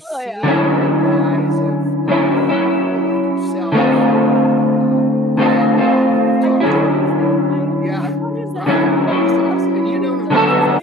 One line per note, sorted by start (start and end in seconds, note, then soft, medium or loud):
0.43 2.08 D3 medium
0.43 2.08 F#3 medium
0.43 2.09 C#4 medium
0.49 2.10 E4 medium
2.08 2.50 D3 soft
2.08 2.50 F#3 medium
2.08 2.50 C#4 medium
2.08 2.48 E4 medium
2.49 3.74 F#3 soft
2.49 3.74 C#4 soft
2.49 3.73 E4 soft
3.72 5.37 D3 medium
3.72 5.39 A3 medium
3.76 5.39 C4 medium
3.76 5.40 F4 medium
5.37 5.79 D3 medium
5.37 5.80 A3 medium
5.37 5.79 C4 medium
5.37 5.77 F4 medium
5.78 6.62 C4 soft
5.78 6.60 F4 medium
5.82 6.64 A3 soft
6.60 8.68 C#4 medium
6.60 8.67 E4 medium
6.64 8.66 D3 medium
6.64 8.68 F#3 medium
8.66 9.08 D3 medium
8.66 9.09 F#3 medium
8.66 9.09 C#4 medium
8.66 9.06 E4 medium
9.08 10.32 F#3 soft
9.08 10.32 C#4 soft
9.08 10.31 E4 medium
10.30 10.80 D3 medium
10.30 10.80 F#3 medium
10.30 10.80 B3 medium
10.35 10.80 F#4 medium
10.35 10.80 A4 medium